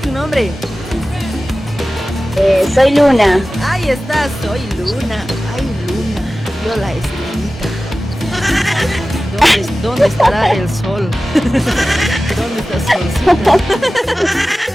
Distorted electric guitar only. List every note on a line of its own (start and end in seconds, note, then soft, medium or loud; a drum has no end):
0.03 0.31 D2 medium
0.03 0.30 A2 medium
0.34 0.60 D2 medium
0.34 0.60 A2 medium
0.63 0.89 D2 medium
0.63 0.90 A2 medium
0.92 1.18 D2 medium
0.92 1.18 A2 medium
1.21 1.47 D2 medium
1.21 1.47 A2 medium
1.50 1.76 D2 medium
1.50 1.76 A2 medium
1.79 2.07 D#2 medium
1.79 2.07 A#2 medium
1.79 2.07 D#3 loud
2.08 2.35 D#2 medium
2.08 2.35 A#2 medium
2.37 2.65 D2 medium
2.37 2.65 A2 loud
2.37 2.65 D3 loud
2.66 2.93 D2 medium
2.66 2.93 A2 medium
2.96 3.22 D2 medium
2.96 3.22 A2 medium
3.25 3.51 D2 medium
3.25 3.52 A2 medium
3.54 3.80 D2 medium
3.54 3.80 A2 medium
3.83 4.10 D2 medium
3.83 4.10 A2 medium
4.14 4.40 D2 medium
4.14 4.40 A2 medium
4.43 4.69 D2 medium
4.43 4.69 A2 medium
4.72 4.98 D2 medium
4.72 4.98 A2 medium
5.01 5.27 D2 medium
5.01 5.27 A2 medium
5.28 5.55 D2 medium
5.28 5.56 A2 medium
5.59 5.85 D2 medium
5.59 5.85 A2 medium
5.89 6.15 D2 medium
5.89 6.15 A2 medium
6.17 6.43 D2 medium
6.17 6.43 A2 medium
6.46 6.73 D#2 loud
6.46 6.74 A#2 medium
6.46 6.74 D#3 loud
6.74 7.01 D#2 medium
6.74 7.02 A#2 medium
7.04 7.31 D2 medium
7.04 7.32 A2 loud
7.04 7.32 D3 loud
7.32 7.59 D2 medium
7.32 7.60 A2 medium
7.62 7.89 D2 medium
7.62 7.89 A2 medium
7.92 8.18 D2 medium
7.92 8.19 A2 medium
8.21 8.47 D2 medium
8.21 8.48 A2 medium
8.51 8.77 D2 medium
8.51 8.77 A2 medium
8.79 9.06 D2 medium
8.79 9.06 A2 medium
9.10 9.35 D2 medium
9.10 9.36 A2 medium
9.39 9.65 D2 medium
9.39 9.65 A2 medium
9.68 9.94 D2 medium
9.68 9.94 A2 medium
9.96 10.22 D2 medium
9.96 10.22 A2 medium
10.25 10.51 D2 medium
10.25 10.52 A2 medium
10.54 10.80 D2 medium
10.54 10.80 A2 medium
10.84 11.10 D2 medium
10.84 11.10 A2 medium
11.12 11.39 D#2 medium
11.12 11.40 A#2 medium
11.12 11.40 D#3 loud
11.43 11.68 D#2 medium
11.43 11.68 A#2 medium
11.71 11.99 D2 loud
11.71 11.99 A2 loud
11.71 12.00 D3 loud
12.01 12.14 D2 medium
12.01 12.14 A2 medium
12.15 12.38 D2 medium
12.15 12.38 A2 medium
12.59 muted distorted electric guitar stroke medium
12.73 12.86 D2 medium
12.73 12.87 A2 medium
12.87 muted distorted electric guitar stroke medium
13.02 13.15 D2 medium
13.02 13.16 A2 medium
13.16 13.29 D#2 medium
13.16 13.30 A#2 loud
13.31 13.44 D2 medium
13.31 13.45 A2 medium
13.45 13.59 D2 medium
13.45 13.60 A2 medium
13.60 13.73 F2 medium
13.60 13.73 C3 loud
13.75 muted distorted electric guitar stroke medium